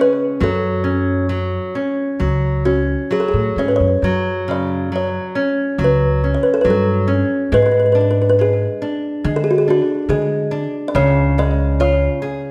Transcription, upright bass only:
0, 0, Header, 1, 2, 480
1, 0, Start_track
1, 0, Key_signature, 3, "minor"
1, 0, Tempo, 895522
1, 217, Time_signature, 4, 2, 24, 8
1, 3102, Tempo, 859599
1, 6854, End_track
2, 0, Start_track
2, 0, Title_t, "Upright bass"
2, 0, Program_c, 0, 32
2, 220, Note_on_c, 0, 42, 95
2, 842, Note_off_c, 0, 42, 0
2, 1180, Note_on_c, 0, 37, 76
2, 1577, Note_off_c, 0, 37, 0
2, 1788, Note_on_c, 0, 45, 70
2, 1900, Note_off_c, 0, 45, 0
2, 1909, Note_on_c, 0, 44, 66
2, 2021, Note_off_c, 0, 44, 0
2, 2037, Note_on_c, 0, 42, 63
2, 2145, Note_off_c, 0, 42, 0
2, 2156, Note_on_c, 0, 42, 75
2, 2773, Note_off_c, 0, 42, 0
2, 3100, Note_on_c, 0, 37, 84
2, 3414, Note_off_c, 0, 37, 0
2, 3582, Note_on_c, 0, 43, 79
2, 3896, Note_off_c, 0, 43, 0
2, 4069, Note_on_c, 0, 44, 88
2, 4697, Note_off_c, 0, 44, 0
2, 5033, Note_on_c, 0, 50, 92
2, 5341, Note_off_c, 0, 50, 0
2, 5503, Note_on_c, 0, 50, 85
2, 5814, Note_off_c, 0, 50, 0
2, 5984, Note_on_c, 0, 37, 98
2, 6610, Note_off_c, 0, 37, 0
2, 6854, End_track
0, 0, End_of_file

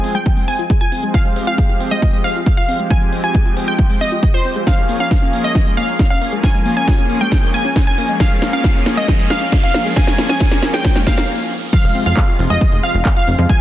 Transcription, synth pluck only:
0, 0, Header, 1, 2, 480
1, 0, Start_track
1, 0, Key_signature, -4, "minor"
1, 0, Tempo, 441176
1, 1242, Time_signature, 4, 2, 24, 8
1, 14806, End_track
2, 0, Start_track
2, 0, Title_t, "Synth pluck"
2, 0, Program_c, 0, 84
2, 162, Note_on_c, 0, 79, 94
2, 455, Note_off_c, 0, 79, 0
2, 522, Note_on_c, 0, 80, 91
2, 815, Note_off_c, 0, 80, 0
2, 881, Note_on_c, 0, 80, 96
2, 1174, Note_off_c, 0, 80, 0
2, 1242, Note_on_c, 0, 77, 99
2, 1535, Note_off_c, 0, 77, 0
2, 1602, Note_on_c, 0, 77, 98
2, 1992, Note_off_c, 0, 77, 0
2, 2081, Note_on_c, 0, 75, 94
2, 2374, Note_off_c, 0, 75, 0
2, 2440, Note_on_c, 0, 77, 94
2, 2734, Note_off_c, 0, 77, 0
2, 2800, Note_on_c, 0, 77, 95
2, 3094, Note_off_c, 0, 77, 0
2, 3160, Note_on_c, 0, 80, 95
2, 3454, Note_off_c, 0, 80, 0
2, 3522, Note_on_c, 0, 80, 99
2, 3913, Note_off_c, 0, 80, 0
2, 4003, Note_on_c, 0, 79, 92
2, 4295, Note_off_c, 0, 79, 0
2, 4363, Note_on_c, 0, 75, 94
2, 4656, Note_off_c, 0, 75, 0
2, 4723, Note_on_c, 0, 72, 95
2, 5015, Note_off_c, 0, 72, 0
2, 5083, Note_on_c, 0, 77, 97
2, 5376, Note_off_c, 0, 77, 0
2, 5442, Note_on_c, 0, 77, 99
2, 5833, Note_off_c, 0, 77, 0
2, 5922, Note_on_c, 0, 75, 92
2, 6215, Note_off_c, 0, 75, 0
2, 6280, Note_on_c, 0, 77, 91
2, 6574, Note_off_c, 0, 77, 0
2, 6642, Note_on_c, 0, 77, 95
2, 6935, Note_off_c, 0, 77, 0
2, 7002, Note_on_c, 0, 80, 99
2, 7295, Note_off_c, 0, 80, 0
2, 7363, Note_on_c, 0, 80, 100
2, 7753, Note_off_c, 0, 80, 0
2, 7843, Note_on_c, 0, 79, 91
2, 8135, Note_off_c, 0, 79, 0
2, 8205, Note_on_c, 0, 80, 96
2, 8496, Note_off_c, 0, 80, 0
2, 8564, Note_on_c, 0, 80, 94
2, 8856, Note_off_c, 0, 80, 0
2, 8922, Note_on_c, 0, 77, 100
2, 9215, Note_off_c, 0, 77, 0
2, 9283, Note_on_c, 0, 77, 99
2, 9673, Note_off_c, 0, 77, 0
2, 9764, Note_on_c, 0, 75, 95
2, 10056, Note_off_c, 0, 75, 0
2, 10124, Note_on_c, 0, 77, 97
2, 10416, Note_off_c, 0, 77, 0
2, 10483, Note_on_c, 0, 77, 99
2, 10775, Note_off_c, 0, 77, 0
2, 10842, Note_on_c, 0, 80, 101
2, 11135, Note_off_c, 0, 80, 0
2, 11203, Note_on_c, 0, 80, 100
2, 11593, Note_off_c, 0, 80, 0
2, 11682, Note_on_c, 0, 79, 98
2, 11975, Note_off_c, 0, 79, 0
2, 12042, Note_on_c, 0, 77, 95
2, 12282, Note_off_c, 0, 77, 0
2, 12763, Note_on_c, 0, 77, 100
2, 13055, Note_off_c, 0, 77, 0
2, 13122, Note_on_c, 0, 77, 101
2, 13513, Note_off_c, 0, 77, 0
2, 13602, Note_on_c, 0, 75, 96
2, 13895, Note_off_c, 0, 75, 0
2, 13963, Note_on_c, 0, 77, 94
2, 14255, Note_off_c, 0, 77, 0
2, 14324, Note_on_c, 0, 77, 97
2, 14616, Note_off_c, 0, 77, 0
2, 14682, Note_on_c, 0, 80, 97
2, 14806, Note_off_c, 0, 80, 0
2, 14806, End_track
0, 0, End_of_file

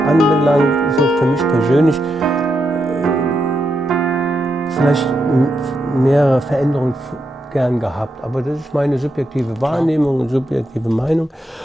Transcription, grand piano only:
0, 0, Header, 1, 2, 480
1, 0, Start_track
1, 0, Tempo, 803213
1, 823, Time_signature, 4, 2, 24, 8
1, 1311, Tempo, 846262
1, 2271, Tempo, 895522
1, 6242, End_track
2, 0, Start_track
2, 0, Title_t, "Grand piano"
2, 0, Program_c, 0, 0
2, 0, Control_c, 0, 64, 127
2, 0, Note_on_c, 0, 44, 58
2, 0, Note_on_c, 0, 56, 53
2, 0, Note_on_c, 0, 60, 51
2, 0, Note_on_c, 0, 65, 60
2, 0, Note_on_c, 0, 70, 69
2, 321, Note_off_c, 0, 56, 0
2, 323, Note_off_c, 0, 60, 0
2, 327, Note_off_c, 0, 65, 0
2, 351, Note_on_c, 0, 56, 52
2, 354, Note_on_c, 0, 60, 50
2, 357, Note_off_c, 0, 70, 0
2, 357, Note_on_c, 0, 70, 67
2, 802, Note_off_c, 0, 56, 0
2, 803, Note_off_c, 0, 60, 0
2, 805, Note_off_c, 0, 70, 0
2, 830, Control_c, 0, 64, 0
2, 830, Note_on_c, 0, 60, 50
2, 831, Note_off_c, 0, 44, 0
2, 832, Note_on_c, 0, 53, 56
2, 835, Note_on_c, 0, 70, 58
2, 951, Control_c, 0, 64, 127
2, 1290, Note_off_c, 0, 60, 0
2, 1291, Note_off_c, 0, 53, 0
2, 1292, Note_off_c, 0, 70, 0
2, 1323, Note_on_c, 0, 53, 60
2, 1324, Note_on_c, 0, 60, 57
2, 1328, Note_on_c, 0, 63, 70
2, 1766, Note_off_c, 0, 53, 0
2, 1767, Note_off_c, 0, 60, 0
2, 1769, Note_off_c, 0, 63, 0
2, 1789, Note_on_c, 0, 53, 62
2, 1789, Note_on_c, 0, 60, 55
2, 1796, Note_on_c, 0, 67, 64
2, 2248, Note_off_c, 0, 53, 0
2, 2249, Note_off_c, 0, 60, 0
2, 2252, Note_off_c, 0, 67, 0
2, 2275, Note_on_c, 0, 53, 58
2, 2278, Note_on_c, 0, 60, 55
2, 2280, Note_on_c, 0, 65, 67
2, 2722, Note_off_c, 0, 53, 0
2, 2724, Note_off_c, 0, 60, 0
2, 2725, Note_off_c, 0, 65, 0
2, 2741, Note_on_c, 0, 50, 49
2, 2750, Note_on_c, 0, 34, 54
2, 2751, Control_c, 0, 64, 0
2, 2752, Note_on_c, 0, 60, 51
2, 2765, Note_on_c, 0, 70, 58
2, 2842, Control_c, 0, 64, 127
2, 5203, Note_off_c, 0, 50, 0
2, 5212, Note_off_c, 0, 34, 0
2, 5213, Note_off_c, 0, 60, 0
2, 5227, Note_off_c, 0, 70, 0
2, 6016, Control_c, 0, 64, 0
2, 6242, End_track
0, 0, End_of_file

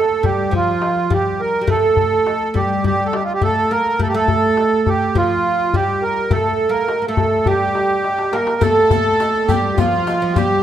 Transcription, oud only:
0, 0, Header, 1, 2, 480
1, 0, Start_track
1, 0, Tempo, 578592
1, 1394, Time_signature, 4, 2, 24, 8
1, 8813, End_track
2, 0, Start_track
2, 0, Title_t, "Oud"
2, 0, Program_c, 0, 24
2, 0, Note_on_c, 0, 57, 76
2, 188, Note_off_c, 0, 57, 0
2, 192, Note_on_c, 0, 55, 66
2, 425, Note_on_c, 0, 53, 65
2, 440, Note_off_c, 0, 55, 0
2, 876, Note_off_c, 0, 53, 0
2, 916, Note_on_c, 0, 55, 64
2, 1329, Note_off_c, 0, 55, 0
2, 1339, Note_on_c, 0, 55, 57
2, 1385, Note_off_c, 0, 55, 0
2, 1389, Note_on_c, 0, 57, 76
2, 2103, Note_off_c, 0, 57, 0
2, 2107, Note_on_c, 0, 55, 66
2, 2333, Note_off_c, 0, 55, 0
2, 2359, Note_on_c, 0, 55, 58
2, 2524, Note_off_c, 0, 55, 0
2, 2834, Note_on_c, 0, 57, 59
2, 3075, Note_off_c, 0, 57, 0
2, 3078, Note_on_c, 0, 58, 67
2, 3311, Note_off_c, 0, 58, 0
2, 3314, Note_on_c, 0, 57, 70
2, 3421, Note_off_c, 0, 57, 0
2, 3438, Note_on_c, 0, 57, 70
2, 4276, Note_on_c, 0, 53, 63
2, 4304, Note_off_c, 0, 57, 0
2, 4764, Note_on_c, 0, 55, 61
2, 4769, Note_off_c, 0, 53, 0
2, 5231, Note_off_c, 0, 55, 0
2, 5234, Note_on_c, 0, 57, 73
2, 5550, Note_off_c, 0, 57, 0
2, 5553, Note_on_c, 0, 58, 69
2, 5813, Note_off_c, 0, 58, 0
2, 5823, Note_on_c, 0, 58, 48
2, 5874, Note_off_c, 0, 58, 0
2, 5877, Note_on_c, 0, 57, 66
2, 6193, Note_off_c, 0, 57, 0
2, 6197, Note_on_c, 0, 55, 68
2, 6907, Note_off_c, 0, 55, 0
2, 6911, Note_on_c, 0, 58, 70
2, 7135, Note_off_c, 0, 58, 0
2, 7144, Note_on_c, 0, 57, 78
2, 7866, Note_off_c, 0, 57, 0
2, 7869, Note_on_c, 0, 55, 65
2, 8111, Note_on_c, 0, 53, 66
2, 8118, Note_off_c, 0, 55, 0
2, 8468, Note_off_c, 0, 53, 0
2, 8478, Note_on_c, 0, 53, 67
2, 8596, Note_on_c, 0, 55, 69
2, 8599, Note_off_c, 0, 53, 0
2, 8813, Note_off_c, 0, 55, 0
2, 8813, End_track
0, 0, End_of_file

